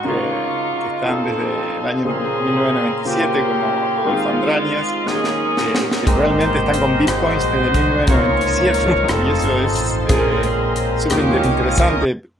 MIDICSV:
0, 0, Header, 1, 7, 480
1, 0, Start_track
1, 0, Key_signature, -4, "major"
1, 0, Tempo, 670391
1, 26, Time_signature, 6, 3, 24, 8
1, 8631, End_track
2, 0, Start_track
2, 0, Title_t, "String section"
2, 0, Program_c, 0, 48
2, 0, Note_on_c, 0, 75, 52
2, 25, Note_on_c, 0, 85, 53
2, 26, Note_on_c, 0, 82, 47
2, 29, Note_on_c, 0, 77, 45
2, 736, Note_off_c, 0, 77, 0
2, 736, Note_off_c, 0, 85, 0
2, 737, Note_off_c, 0, 82, 0
2, 740, Note_on_c, 0, 81, 44
2, 741, Note_on_c, 0, 84, 56
2, 744, Note_on_c, 0, 77, 45
2, 1439, Note_off_c, 0, 75, 0
2, 1452, Note_off_c, 0, 77, 0
2, 1453, Note_off_c, 0, 81, 0
2, 1457, Note_on_c, 0, 82, 52
2, 1459, Note_on_c, 0, 72, 56
2, 1461, Note_on_c, 0, 77, 49
2, 2884, Note_off_c, 0, 82, 0
2, 2885, Note_off_c, 0, 72, 0
2, 2896, Note_on_c, 0, 75, 53
2, 2901, Note_on_c, 0, 72, 47
2, 2903, Note_on_c, 0, 63, 52
2, 3591, Note_off_c, 0, 84, 0
2, 3599, Note_off_c, 0, 77, 0
2, 3614, Note_off_c, 0, 72, 0
2, 3615, Note_off_c, 0, 63, 0
2, 3625, Note_on_c, 0, 73, 50
2, 3628, Note_on_c, 0, 82, 58
2, 4325, Note_off_c, 0, 75, 0
2, 4336, Note_off_c, 0, 73, 0
2, 4346, Note_on_c, 0, 79, 49
2, 4347, Note_on_c, 0, 72, 50
2, 5052, Note_off_c, 0, 82, 0
2, 5058, Note_off_c, 0, 72, 0
2, 5058, Note_off_c, 0, 79, 0
2, 5068, Note_on_c, 0, 84, 58
2, 5071, Note_on_c, 0, 78, 50
2, 5074, Note_on_c, 0, 75, 47
2, 5767, Note_off_c, 0, 75, 0
2, 5775, Note_on_c, 0, 82, 50
2, 5776, Note_on_c, 0, 75, 54
2, 5779, Note_on_c, 0, 85, 63
2, 5780, Note_off_c, 0, 84, 0
2, 5781, Note_off_c, 0, 78, 0
2, 5781, Note_on_c, 0, 77, 54
2, 6494, Note_off_c, 0, 82, 0
2, 6496, Note_off_c, 0, 85, 0
2, 6509, Note_on_c, 0, 84, 64
2, 6510, Note_on_c, 0, 81, 46
2, 7209, Note_off_c, 0, 75, 0
2, 7211, Note_off_c, 0, 77, 0
2, 7222, Note_off_c, 0, 81, 0
2, 7235, Note_on_c, 0, 72, 53
2, 7236, Note_on_c, 0, 82, 50
2, 7936, Note_off_c, 0, 84, 0
2, 7945, Note_off_c, 0, 72, 0
2, 7946, Note_off_c, 0, 82, 0
2, 7953, Note_on_c, 0, 85, 51
2, 7954, Note_on_c, 0, 87, 66
2, 7955, Note_on_c, 0, 77, 60
2, 8631, Note_off_c, 0, 77, 0
2, 8631, Note_off_c, 0, 85, 0
2, 8631, Note_off_c, 0, 87, 0
2, 8631, End_track
3, 0, Start_track
3, 0, Title_t, "Saxophone section"
3, 0, Program_c, 1, 65
3, 41, Note_on_c, 1, 58, 45
3, 42, Note_on_c, 1, 65, 61
3, 43, Note_on_c, 1, 56, 45
3, 723, Note_off_c, 1, 56, 0
3, 723, Note_off_c, 1, 58, 0
3, 752, Note_off_c, 1, 65, 0
3, 760, Note_on_c, 1, 60, 51
3, 761, Note_on_c, 1, 63, 50
3, 764, Note_on_c, 1, 69, 70
3, 1293, Note_off_c, 1, 69, 0
3, 1358, Note_off_c, 1, 60, 0
3, 1358, Note_off_c, 1, 63, 0
3, 1479, Note_on_c, 1, 60, 49
3, 1482, Note_on_c, 1, 61, 51
3, 1483, Note_on_c, 1, 68, 73
3, 2161, Note_off_c, 1, 60, 0
3, 2163, Note_off_c, 1, 61, 0
3, 2163, Note_off_c, 1, 68, 0
3, 2200, Note_on_c, 1, 61, 53
3, 2200, Note_on_c, 1, 67, 68
3, 2201, Note_on_c, 1, 60, 49
3, 2882, Note_off_c, 1, 60, 0
3, 2882, Note_off_c, 1, 61, 0
3, 2911, Note_off_c, 1, 67, 0
3, 2919, Note_on_c, 1, 65, 69
3, 2924, Note_on_c, 1, 56, 46
3, 2924, Note_on_c, 1, 60, 49
3, 3604, Note_off_c, 1, 56, 0
3, 3604, Note_off_c, 1, 60, 0
3, 3630, Note_off_c, 1, 65, 0
3, 3636, Note_on_c, 1, 68, 73
3, 3639, Note_on_c, 1, 61, 55
3, 4169, Note_off_c, 1, 68, 0
3, 4322, Note_off_c, 1, 61, 0
3, 4351, Note_on_c, 1, 72, 79
3, 4356, Note_on_c, 1, 63, 56
3, 4357, Note_on_c, 1, 67, 54
3, 5039, Note_off_c, 1, 72, 0
3, 5041, Note_off_c, 1, 63, 0
3, 5042, Note_off_c, 1, 67, 0
3, 5073, Note_on_c, 1, 72, 83
3, 5080, Note_on_c, 1, 63, 62
3, 5080, Note_on_c, 1, 66, 61
3, 5761, Note_off_c, 1, 72, 0
3, 5764, Note_off_c, 1, 63, 0
3, 5764, Note_off_c, 1, 66, 0
3, 5801, Note_on_c, 1, 70, 59
3, 5801, Note_on_c, 1, 73, 85
3, 5802, Note_on_c, 1, 65, 61
3, 6485, Note_off_c, 1, 70, 0
3, 6486, Note_off_c, 1, 65, 0
3, 6514, Note_off_c, 1, 73, 0
3, 6514, Note_on_c, 1, 69, 78
3, 6517, Note_on_c, 1, 60, 61
3, 6518, Note_on_c, 1, 63, 60
3, 7051, Note_off_c, 1, 69, 0
3, 7113, Note_off_c, 1, 60, 0
3, 7113, Note_off_c, 1, 63, 0
3, 7234, Note_on_c, 1, 68, 69
3, 7240, Note_on_c, 1, 60, 55
3, 7240, Note_on_c, 1, 61, 52
3, 7683, Note_off_c, 1, 68, 0
3, 7927, Note_off_c, 1, 60, 0
3, 7927, Note_off_c, 1, 61, 0
3, 7960, Note_on_c, 1, 58, 62
3, 7964, Note_on_c, 1, 67, 76
3, 7965, Note_on_c, 1, 61, 60
3, 8293, Note_off_c, 1, 67, 0
3, 8325, Note_on_c, 1, 65, 70
3, 8437, Note_off_c, 1, 65, 0
3, 8449, Note_on_c, 1, 70, 80
3, 8631, Note_off_c, 1, 58, 0
3, 8631, Note_off_c, 1, 61, 0
3, 8631, Note_off_c, 1, 70, 0
3, 8631, End_track
4, 0, Start_track
4, 0, Title_t, "Grand piano"
4, 0, Program_c, 2, 0
4, 0, Control_c, 2, 64, 127
4, 31, Note_on_c, 2, 61, 53
4, 35, Control_c, 2, 64, 0
4, 35, Note_on_c, 2, 63, 49
4, 36, Note_on_c, 2, 65, 47
4, 37, Note_on_c, 2, 49, 43
4, 39, Note_on_c, 2, 70, 58
4, 163, Control_c, 2, 64, 127
4, 661, Note_off_c, 2, 61, 0
4, 663, Note_off_c, 2, 63, 0
4, 664, Note_off_c, 2, 65, 0
4, 665, Note_off_c, 2, 70, 0
4, 720, Note_off_c, 2, 49, 0
4, 742, Note_on_c, 2, 60, 44
4, 745, Note_on_c, 2, 63, 42
4, 747, Note_on_c, 2, 65, 43
4, 749, Note_on_c, 2, 69, 47
4, 752, Control_c, 2, 64, 0
4, 882, Control_c, 2, 64, 127
4, 1376, Note_off_c, 2, 60, 0
4, 1378, Note_off_c, 2, 63, 0
4, 1378, Note_off_c, 2, 65, 0
4, 1380, Note_off_c, 2, 69, 0
4, 1463, Note_on_c, 2, 58, 55
4, 1468, Note_on_c, 2, 46, 46
4, 1468, Note_on_c, 2, 72, 52
4, 1470, Control_c, 2, 64, 0
4, 1470, Note_on_c, 2, 49, 51
4, 1474, Note_on_c, 2, 68, 60
4, 1580, Control_c, 2, 64, 127
4, 2096, Note_off_c, 2, 58, 0
4, 2099, Note_off_c, 2, 72, 0
4, 2100, Note_off_c, 2, 49, 0
4, 2102, Note_off_c, 2, 68, 0
4, 2156, Note_off_c, 2, 46, 0
4, 2181, Note_on_c, 2, 58, 44
4, 2184, Note_on_c, 2, 72, 42
4, 2187, Note_on_c, 2, 49, 42
4, 2190, Note_on_c, 2, 65, 51
4, 2815, Note_off_c, 2, 58, 0
4, 2817, Note_off_c, 2, 72, 0
4, 2818, Note_off_c, 2, 49, 0
4, 2820, Note_off_c, 2, 65, 0
4, 2899, Note_on_c, 2, 56, 56
4, 2903, Note_on_c, 2, 60, 49
4, 2906, Note_on_c, 2, 51, 43
4, 2906, Note_on_c, 2, 63, 51
4, 2907, Note_on_c, 2, 67, 49
4, 2911, Control_c, 2, 64, 0
4, 2951, Note_off_c, 2, 67, 0
4, 2957, Note_on_c, 2, 68, 62
4, 3054, Control_c, 2, 64, 127
4, 3535, Note_off_c, 2, 56, 0
4, 3537, Note_off_c, 2, 60, 0
4, 3538, Note_off_c, 2, 63, 0
4, 3564, Note_off_c, 2, 68, 0
4, 3595, Note_off_c, 2, 51, 0
4, 3619, Note_on_c, 2, 58, 47
4, 3623, Note_on_c, 2, 61, 38
4, 3625, Note_on_c, 2, 51, 44
4, 3625, Note_on_c, 2, 63, 41
4, 3627, Note_on_c, 2, 67, 39
4, 3631, Control_c, 2, 64, 0
4, 3671, Note_off_c, 2, 67, 0
4, 3676, Note_on_c, 2, 68, 52
4, 3743, Control_c, 2, 64, 127
4, 4255, Note_off_c, 2, 58, 0
4, 4257, Note_off_c, 2, 61, 0
4, 4258, Note_off_c, 2, 63, 0
4, 4284, Note_off_c, 2, 68, 0
4, 4315, Note_off_c, 2, 51, 0
4, 4341, Note_on_c, 2, 56, 55
4, 4345, Note_on_c, 2, 58, 50
4, 4346, Note_on_c, 2, 44, 45
4, 4349, Note_on_c, 2, 60, 48
4, 4351, Control_c, 2, 64, 0
4, 4351, Note_on_c, 2, 67, 62
4, 4461, Control_c, 2, 64, 127
4, 4977, Note_off_c, 2, 56, 0
4, 4979, Note_off_c, 2, 58, 0
4, 4981, Note_off_c, 2, 60, 0
4, 4982, Note_off_c, 2, 67, 0
4, 5036, Note_off_c, 2, 44, 0
4, 5059, Note_on_c, 2, 56, 46
4, 5062, Note_on_c, 2, 58, 34
4, 5063, Note_on_c, 2, 44, 46
4, 5066, Note_on_c, 2, 66, 53
4, 5067, Note_on_c, 2, 63, 42
4, 5074, Control_c, 2, 64, 0
4, 5109, Note_off_c, 2, 58, 0
4, 5109, Note_on_c, 2, 60, 43
4, 5206, Control_c, 2, 64, 127
4, 5697, Note_off_c, 2, 56, 0
4, 5700, Note_off_c, 2, 63, 0
4, 5700, Note_off_c, 2, 66, 0
4, 5721, Note_off_c, 2, 60, 0
4, 5756, Note_off_c, 2, 44, 0
4, 5789, Note_on_c, 2, 58, 60
4, 5789, Note_on_c, 2, 61, 53
4, 5792, Note_on_c, 2, 49, 47
4, 5792, Note_on_c, 2, 63, 52
4, 5794, Control_c, 2, 64, 0
4, 5794, Note_on_c, 2, 65, 66
4, 5905, Control_c, 2, 64, 127
4, 6422, Note_off_c, 2, 58, 0
4, 6422, Note_off_c, 2, 61, 0
4, 6424, Note_off_c, 2, 63, 0
4, 6425, Note_off_c, 2, 65, 0
4, 6481, Note_off_c, 2, 49, 0
4, 6500, Note_on_c, 2, 55, 39
4, 6501, Note_on_c, 2, 60, 47
4, 6503, Note_on_c, 2, 63, 44
4, 6509, Note_on_c, 2, 65, 55
4, 6516, Control_c, 2, 64, 0
4, 6545, Note_on_c, 2, 57, 49
4, 6550, Note_off_c, 2, 55, 0
4, 6644, Control_c, 2, 64, 127
4, 7139, Note_off_c, 2, 60, 0
4, 7140, Note_off_c, 2, 63, 0
4, 7143, Note_off_c, 2, 65, 0
4, 7161, Note_off_c, 2, 57, 0
4, 7225, Note_on_c, 2, 58, 60
4, 7227, Note_on_c, 2, 46, 48
4, 7227, Note_on_c, 2, 72, 56
4, 7231, Note_on_c, 2, 49, 54
4, 7234, Note_on_c, 2, 68, 65
4, 7237, Control_c, 2, 64, 0
4, 7376, Control_c, 2, 64, 127
4, 7862, Note_off_c, 2, 58, 0
4, 7863, Note_off_c, 2, 72, 0
4, 7865, Note_off_c, 2, 49, 0
4, 7866, Note_off_c, 2, 68, 0
4, 7920, Note_off_c, 2, 46, 0
4, 7946, Note_on_c, 2, 56, 48
4, 7951, Note_on_c, 2, 61, 45
4, 7953, Note_on_c, 2, 51, 49
4, 7953, Note_on_c, 2, 63, 47
4, 7958, Note_on_c, 2, 65, 57
4, 7959, Control_c, 2, 64, 0
4, 8082, Control_c, 2, 64, 127
4, 8583, Note_off_c, 2, 56, 0
4, 8586, Note_off_c, 2, 61, 0
4, 8586, Note_off_c, 2, 63, 0
4, 8589, Note_off_c, 2, 65, 0
4, 8631, Note_off_c, 2, 51, 0
4, 8631, End_track
5, 0, Start_track
5, 0, Title_t, "Tonewheel organ"
5, 0, Program_c, 3, 16
5, 4345, Note_on_c, 3, 60, 45
5, 4347, Note_on_c, 3, 56, 49
5, 4348, Note_on_c, 3, 67, 41
5, 4350, Note_on_c, 3, 70, 50
5, 5060, Note_off_c, 3, 60, 0
5, 5065, Note_off_c, 3, 56, 0
5, 5066, Note_off_c, 3, 67, 0
5, 5067, Note_off_c, 3, 70, 0
5, 5068, Note_on_c, 3, 60, 43
5, 5072, Note_on_c, 3, 54, 46
5, 5073, Note_on_c, 3, 63, 42
5, 5073, Note_on_c, 3, 68, 53
5, 5777, Note_off_c, 3, 63, 0
5, 5778, Note_on_c, 3, 70, 55
5, 5782, Note_on_c, 3, 53, 47
5, 5783, Note_on_c, 3, 61, 43
5, 5785, Note_on_c, 3, 63, 45
5, 5787, Note_off_c, 3, 60, 0
5, 5789, Note_off_c, 3, 54, 0
5, 5790, Note_off_c, 3, 68, 0
5, 6495, Note_off_c, 3, 63, 0
5, 6496, Note_off_c, 3, 53, 0
5, 6503, Note_off_c, 3, 70, 0
5, 6503, Note_on_c, 3, 63, 45
5, 6504, Note_on_c, 3, 53, 50
5, 6505, Note_off_c, 3, 61, 0
5, 6505, Note_on_c, 3, 69, 52
5, 6507, Note_on_c, 3, 60, 45
5, 7225, Note_on_c, 3, 72, 46
5, 7226, Note_off_c, 3, 63, 0
5, 7227, Note_off_c, 3, 53, 0
5, 7227, Note_off_c, 3, 69, 0
5, 7228, Note_off_c, 3, 60, 0
5, 7228, Note_on_c, 3, 56, 51
5, 7228, Note_on_c, 3, 70, 58
5, 7229, Note_on_c, 3, 49, 46
5, 7943, Note_off_c, 3, 56, 0
5, 7948, Note_off_c, 3, 72, 0
5, 7948, Note_on_c, 3, 63, 45
5, 7949, Note_off_c, 3, 70, 0
5, 7950, Note_off_c, 3, 49, 0
5, 7950, Note_on_c, 3, 61, 45
5, 7952, Note_on_c, 3, 51, 54
5, 7952, Note_on_c, 3, 56, 48
5, 7995, Note_off_c, 3, 63, 0
5, 7998, Note_on_c, 3, 65, 58
5, 8631, Note_off_c, 3, 51, 0
5, 8631, Note_off_c, 3, 56, 0
5, 8631, Note_off_c, 3, 61, 0
5, 8631, Note_off_c, 3, 65, 0
5, 8631, End_track
6, 0, Start_track
6, 0, Title_t, "Fingered electric bass"
6, 0, Program_c, 4, 33
6, 4346, Note_on_c, 4, 32, 72
6, 5036, Note_off_c, 4, 32, 0
6, 5065, Note_on_c, 4, 32, 69
6, 5285, Note_off_c, 4, 32, 0
6, 5306, Note_on_c, 4, 34, 67
6, 5526, Note_off_c, 4, 34, 0
6, 5545, Note_on_c, 4, 36, 56
6, 5766, Note_off_c, 4, 36, 0
6, 5785, Note_on_c, 4, 37, 77
6, 6478, Note_off_c, 4, 37, 0
6, 6508, Note_on_c, 4, 29, 80
6, 6728, Note_off_c, 4, 29, 0
6, 6748, Note_on_c, 4, 31, 71
6, 6984, Note_off_c, 4, 31, 0
6, 6984, Note_on_c, 4, 33, 64
6, 7206, Note_off_c, 4, 33, 0
6, 7228, Note_on_c, 4, 34, 74
6, 7921, Note_off_c, 4, 34, 0
6, 7954, Note_on_c, 4, 39, 79
6, 8173, Note_off_c, 4, 39, 0
6, 8194, Note_on_c, 4, 36, 73
6, 8413, Note_off_c, 4, 36, 0
6, 8434, Note_on_c, 4, 37, 58
6, 8631, Note_off_c, 4, 37, 0
6, 8631, End_track
7, 0, Start_track
7, 0, Title_t, "Drums"
7, 3631, Note_on_c, 9, 38, 37
7, 3702, Note_off_c, 9, 38, 0
7, 3753, Note_on_c, 9, 38, 42
7, 3824, Note_off_c, 9, 38, 0
7, 3990, Note_on_c, 9, 38, 49
7, 4062, Note_off_c, 9, 38, 0
7, 4114, Note_on_c, 9, 38, 70
7, 4186, Note_off_c, 9, 38, 0
7, 4235, Note_on_c, 9, 38, 55
7, 4306, Note_off_c, 9, 38, 0
7, 4345, Note_on_c, 9, 36, 84
7, 4346, Note_on_c, 9, 42, 72
7, 4417, Note_off_c, 9, 36, 0
7, 4418, Note_off_c, 9, 42, 0
7, 4587, Note_on_c, 9, 42, 33
7, 4659, Note_off_c, 9, 42, 0
7, 4823, Note_on_c, 9, 42, 50
7, 4895, Note_off_c, 9, 42, 0
7, 5064, Note_on_c, 9, 42, 63
7, 5070, Note_on_c, 9, 37, 86
7, 5135, Note_off_c, 9, 42, 0
7, 5142, Note_off_c, 9, 37, 0
7, 5304, Note_on_c, 9, 42, 38
7, 5376, Note_off_c, 9, 42, 0
7, 5544, Note_on_c, 9, 42, 52
7, 5545, Note_on_c, 9, 36, 69
7, 5616, Note_off_c, 9, 36, 0
7, 5616, Note_off_c, 9, 42, 0
7, 5780, Note_on_c, 9, 42, 73
7, 5783, Note_on_c, 9, 36, 86
7, 5851, Note_off_c, 9, 42, 0
7, 5855, Note_off_c, 9, 36, 0
7, 6022, Note_on_c, 9, 42, 36
7, 6093, Note_off_c, 9, 42, 0
7, 6259, Note_on_c, 9, 42, 53
7, 6273, Note_on_c, 9, 37, 25
7, 6331, Note_off_c, 9, 42, 0
7, 6344, Note_off_c, 9, 37, 0
7, 6505, Note_on_c, 9, 42, 64
7, 6511, Note_on_c, 9, 37, 81
7, 6576, Note_off_c, 9, 42, 0
7, 6582, Note_off_c, 9, 37, 0
7, 6745, Note_on_c, 9, 42, 39
7, 6816, Note_off_c, 9, 42, 0
7, 6984, Note_on_c, 9, 42, 54
7, 7056, Note_off_c, 9, 42, 0
7, 7226, Note_on_c, 9, 42, 74
7, 7228, Note_on_c, 9, 36, 88
7, 7297, Note_off_c, 9, 42, 0
7, 7300, Note_off_c, 9, 36, 0
7, 7469, Note_on_c, 9, 42, 38
7, 7541, Note_off_c, 9, 42, 0
7, 7703, Note_on_c, 9, 42, 55
7, 7775, Note_off_c, 9, 42, 0
7, 7946, Note_on_c, 9, 42, 64
7, 7953, Note_on_c, 9, 37, 85
7, 8018, Note_off_c, 9, 42, 0
7, 8024, Note_off_c, 9, 37, 0
7, 8188, Note_on_c, 9, 42, 38
7, 8259, Note_off_c, 9, 42, 0
7, 8431, Note_on_c, 9, 42, 56
7, 8433, Note_on_c, 9, 36, 81
7, 8503, Note_off_c, 9, 42, 0
7, 8504, Note_off_c, 9, 36, 0
7, 8631, End_track
0, 0, End_of_file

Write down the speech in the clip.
que, están desde el año 1997 como Rodolfo Andráñez, eh, que realmente están con Bitcoins desde 1997 y eso es súper interesante